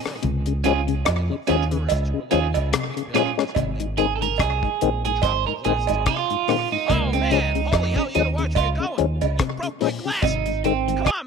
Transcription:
0.06 cross-stick
0.22 C#2 C3, closed hi-hat
0.46 C#3, closed hi-hat
0.64 C#3 F3 G#3 C#4 F4 G#4, closed hi-hat
0.87 C#3, closed hi-hat
1.05 F2, cross-stick, closed hi-hat, cowbell
1.30 C#3
1.47 D#2 F3 G#3 C#4 F4 G#4, closed hi-hat
1.71 C#3, closed hi-hat
1.89 C#2, closed hi-hat, cowbell
2.14 C#3
2.31 D#2 F3 G#3 C#4 F4 G#4, closed hi-hat
2.54 C#2, muted clean electric guitar stroke, closed hi-hat, cowbell
2.73 C3, cross-stick, closed hi-hat
2.97 C#3, closed hi-hat
3.14 A#2 F3 G#3 C#4 F4 G#4, cross-stick, closed hi-hat
3.37 G#3 C#4, cross-stick
3.55 G#1 C3, kick, closed hi-hat, cowbell
3.80 G#2, closed hi-hat
3.97 D#3 G#3 C4 G#4, closed hi-hat
4.16 A4
4.21 G#2 D#3 A#4, closed hi-hat
4.38 C2 G#4, kick, cross-stick, closed hi-hat, cowbell
4.63 G#2, kick
4.81 A#1 D#3 G#3 C4, closed hi-hat
5.05 G#2 G#4, closed hi-hat
5.22 G#1 C5, kick, closed hi-hat, cowbell
5.47 G#2 A#4
5.64 A#1 D#3 G#3 C4 G#4, closed hi-hat
5.87 G#1 G#2, closed hi-hat, cowbell
6.06 C3 F4, kick, cross-stick, closed hi-hat
6.30 G#2, closed hi-hat
6.48 A#2 D#3 G#3 C4, cross-stick, open hi-hat
6.72 G#2 D#4
6.88 C#2 C3 A#3, kick, closed hi-hat, cowbell
7.13 C#3 C4, closed hi-hat
7.31 C#3 F3 G#3 C#4 D#4, closed hi-hat
7.55 C#3, closed hi-hat
7.72 F2, kick, cross-stick, closed hi-hat, cowbell
7.96 C#3 C#4, kick
8.15 D#2 F3 G#3 C#4 D#4, closed hi-hat
8.38 C#3, closed hi-hat
8.55 C#2 F4, kick, closed hi-hat, cowbell
8.80 C#3
8.98 D#2 F3 G#3 C#4, closed hi-hat
9.21 C#2 C#3, closed hi-hat, cowbell
9.39 C3, kick, cross-stick, closed hi-hat
9.63 C#3, closed hi-hat
9.81 A#2 F3 G#3 C#4, open hi-hat
10.05 C#3
10.22 G#1 C3 D#4, kick, closed hi-hat, cowbell
10.46 G#2, closed hi-hat
10.64 D#3 G#3 C4, closed hi-hat
10.88 G#2 D#3, closed hi-hat
11.05 C2 F4, kick, cross-stick, closed hi-hat, cowbell

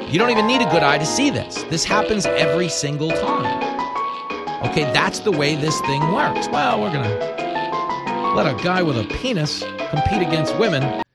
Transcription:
0.02 D#2, high bongo, high conga, low conga, maracas
0.19 C#2 A4 D#5 F#5 A5, high bongo, low bongo, high conga, high timbale, low timbale, short guiro, maracas
0.31 B5
0.36 C5 G#5 A5 C6, high bongo, high conga, high timbale, short guiro, claves, maracas
0.53 A#4 D#5 F5 A#5, high bongo, high conga, long guiro, maracas
0.66 G5, maracas
0.71 G#4 D#5 F5 G#5, high conga, high timbale
0.87 high bongo, high conga, high timbale, short guiro, claves, maracas
1.04 G#1 F3 A#3 D#4, high conga, short guiro, maracas
1.21 high bongo, high conga, high timbale, long guiro, maracas
1.39 high conga, maracas
1.56 E1, high bongo, low bongo, high conga, high timbale, low timbale, short guiro, claves, maracas
1.73 high conga, high timbale, short guiro, maracas
1.89 E2 B4 D5 E5, low bongo, high conga, high timbale, long guiro, claves, maracas
2.24 E2 B4 D5 E5, low bongo, high conga, high timbale, long guiro, claves, maracas
2.41 E2 B4 D5 E5, low bongo, high conga, high timbale, long guiro, claves, maracas
3.09 E2 B4 D5 E5, low bongo, high conga, high timbale, long guiro, claves, maracas
3.27 F#3 B3 C#4 C#6, high bongo, high conga, long guiro, maracas
3.44 A5, high conga, high timbale, maracas
3.61 G#5, high bongo, high conga, high timbale, short guiro, claves, maracas
3.79 E2 B5, high conga, short guiro, maracas
3.95 C#6, high bongo, high conga, high timbale, long guiro, maracas
4.13 high conga, maracas
4.30 D#2, high bongo, low bongo, high conga, high timbale, low timbale, short guiro, claves, maracas
4.47 G#5, high conga, high timbale, short guiro, maracas
4.60 F#3 F5, long guiro
4.64 A3 C#4 F#5, high bongo, high conga, high timbale, claves, maracas
4.82 D#5, high conga, maracas
4.98 high bongo, high conga, high timbale, short guiro, maracas
5.16 G#1, high bongo, high conga, short guiro, maracas
5.32 F#3 C4 E4, high bongo, high conga, low conga, high timbale, long guiro, claves, maracas
5.51 high bongo, high conga, maracas
5.66 C#2 C6, high bongo, low bongo, high conga, high timbale, low timbale, short guiro, maracas
5.83 A#5, high bongo, high conga, high timbale, short guiro, claves, maracas
6.01 G#3 B3 E4 B5, high bongo, long guiro, maracas
6.19 A5, high conga, high timbale, maracas
6.35 G#5, high bongo, high conga, high timbale, short guiro, claves, maracas
6.53 C#2 F#5, high conga, short guiro, maracas
6.70 E5, high bongo, high conga, high timbale, long guiro, maracas
6.87 G#4, high conga, maracas
7.04 D2 B4, high bongo, low bongo, high conga, high timbale, low timbale, short guiro, claves, maracas
7.21 E5, high conga, high timbale, short guiro, maracas
7.37 F3 C4 E4 F5, high bongo, high conga, high timbale, long guiro, claves, maracas
7.55 A5, high conga, maracas
7.72 C6, high bongo, high conga, high timbale, short guiro, maracas
7.89 C#2 B5, high bongo, short guiro, maracas
8.05 G3 B3 F4 A#5, high bongo, low conga, high timbale, long guiro, claves, maracas
8.24 C#2 C#6, high bongo, low conga, maracas
8.41 C2, high bongo, low bongo, low conga, high timbale, low timbale, short guiro, maracas
8.58 high bongo, low conga, high timbale, short guiro, claves, maracas
8.75 E3 A3 D4, high bongo, high conga, long guiro, maracas
8.93 high conga, high timbale, maracas
9.10 high bongo, high conga, high timbale, short guiro, claves, maracas
9.27 G2, high conga, short guiro, maracas
9.44 high bongo, high conga, high timbale, long guiro, maracas
9.62 C5, high conga, maracas
9.78 C#2 E5, high bongo, low bongo, high conga, high timbale, short guiro, claves, maracas
9.96 G5, high conga, high timbale, short guiro, maracas
10.13 E3 B3 D#4 F#5, high bongo, high conga, high timbale, long guiro, claves, maracas
10.30 D#5, high conga, maracas
10.47 C#5, high bongo, high conga, high timbale, short guiro, maracas
10.61 F#2 D#5, high bongo, short guiro, maracas
10.65 E5, high conga
10.81 G#3 A#3 E4 F#5, high bongo, high conga, low conga, high timbale, long guiro, claves, maracas
10.98 C#2 A#5, high bongo, high conga, maracas

